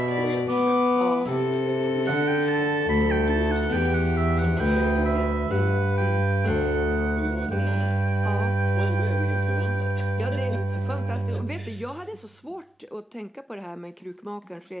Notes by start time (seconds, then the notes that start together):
Already playing: B2 D4 G4 B5
0.10 D5
0.49 B3 B4 D6
1.26 C3 E4 A4
2.05 D3 D4 A4 F#5
2.28 G5
2.48 A5
2.89 D2 B5
3.11 G5
3.30 A5
3.51 F#5
3.70 E2 B3 B4 G5
3.74 E2 G4
3.95 F#5
4.17 E5
4.39 F#5
4.57 D2 D4 B4 G5
4.61 D2
5.05 E5
5.51 G2 B4 F#5
5.98 G5
6.44 D2 A3 D4 A4 C5 F#5
6.48 D2
7.51 G2 B4 G5
7.59 G3
7.67 D4
7.74 B4
7.81 D5